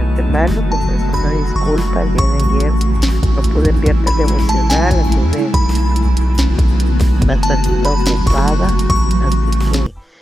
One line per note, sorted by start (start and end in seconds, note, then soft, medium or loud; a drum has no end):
0.00 0.28 B1 loud
0.00 2.15 F#3 medium
0.00 2.14 A3 medium
0.00 0.49 D#4 medium
0.00 2.15 F#4 medium
0.00 0.49 B4 medium
0.00 0.49 A5 medium
0.30 0.50 B1 loud
0.50 1.51 F#1 loud
0.50 2.17 F#4 medium
0.50 2.17 A4 medium
0.50 2.17 G#6 medium
0.72 1.11 A5 medium
1.14 1.53 B5 medium
1.55 2.16 F#1 loud
1.55 2.15 C#6 medium
2.18 3.19 A1 loud
2.18 5.51 C#3 medium
2.18 5.51 E3 medium
2.18 5.51 G#3 medium
2.18 9.86 A3 medium
2.18 5.51 E4 medium
2.18 3.40 C#6 loud
2.18 kick loud
2.18 closed hi-hat medium
2.40 closed hi-hat medium
2.60 closed hi-hat medium
2.81 closed hi-hat medium
3.02 snare loud
3.02 closed hi-hat medium
3.23 3.56 A1 loud
3.23 kick loud
3.23 closed hi-hat medium
3.44 closed hi-hat medium
3.55 3.64 C#2 loud
3.65 3.85 A1 loud
3.65 kick medium
3.65 closed hi-hat medium
3.86 4.72 A1 loud
3.86 kick loud
3.86 closed hi-hat medium
4.07 4.46 B5 medium
4.07 closed hi-hat medium
4.28 closed hi-hat medium
4.49 4.69 A5 medium
4.49 closed hi-hat medium
4.70 4.90 B1 loud
4.70 5.09 G#5 medium
4.70 snare loud
4.70 closed hi-hat medium
4.91 5.24 A1 loud
4.91 kick loud
4.91 closed hi-hat medium
5.12 closed hi-hat medium
5.22 5.32 E2 loud
5.33 closed hi-hat medium
5.54 6.55 B1 loud
5.54 8.86 F#3 medium
5.54 8.86 F#4 loud
5.54 6.76 B5 loud
5.54 kick loud
5.54 closed hi-hat medium
5.75 closed hi-hat medium
5.96 closed hi-hat medium
6.17 closed hi-hat medium
6.38 snare loud
6.38 closed hi-hat medium
6.59 6.99 B1 loud
6.59 kick loud
6.59 closed hi-hat medium
6.80 closed hi-hat medium
7.01 7.21 B1 loud
7.01 kick medium
7.01 closed hi-hat medium
7.22 8.23 F#1 loud
7.22 9.86 C#3 medium
7.22 kick loud
7.22 closed hi-hat medium
7.43 7.82 A5 medium
7.43 closed hi-hat medium
7.64 closed hi-hat medium
7.85 8.25 B5 medium
7.85 closed hi-hat medium
8.06 snare loud
8.06 closed hi-hat medium
8.26 8.87 F#1 loud
8.26 8.86 C#6 medium
8.26 kick loud
8.26 closed hi-hat medium
8.38 cross-stick medium
8.48 closed hi-hat medium
8.69 closed hi-hat soft
8.79 closed hi-hat medium
8.90 9.86 A1 loud
8.90 9.86 E3 medium
8.90 9.86 C#4 medium
8.90 9.86 E4 medium
8.90 9.86 A4 medium
8.90 9.86 G#5 medium
8.90 9.86 C#6 loud
8.90 kick loud
8.90 closed hi-hat medium
9.11 closed hi-hat medium
9.32 closed hi-hat medium
9.53 closed hi-hat medium
9.73 snare loud
9.73 closed hi-hat medium